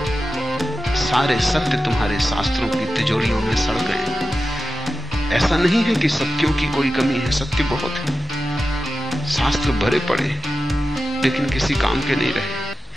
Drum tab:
CC |----------------|----------------|x---------------|----------------|
RD |x-x-x-x-x-x-x-x-|x-x-x-x-x-x-x-x-|x-x-x-x-x-x-x-x-|x-x-x-x-x-x-x-x-|
SD |----o-------o---|----o-------o-oo|----o-------o---|----o-------o---|
BD |o-----o---o---o-|o-o-----o-o-----|o-----o-o-------|o-----o-o-------|

CC |----------------|----------------|
RD |x-x-x-x-x-x-x-x-|x-x-x-x-x-x-----|
SD |----o-------o---|----o-----------|
BD |o-----o-o-------|o-----o-o-------|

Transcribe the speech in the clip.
सारे सत्य तुम्हारे शास्त्रों की तिजोड़ियों में सड़ गए। ऐसा नहीं है कि सत्यों की कोई कमी है, सत्य बहुत है। शास्त्र भरे पड़े, लेकिन किसी काम के नहीं रहे।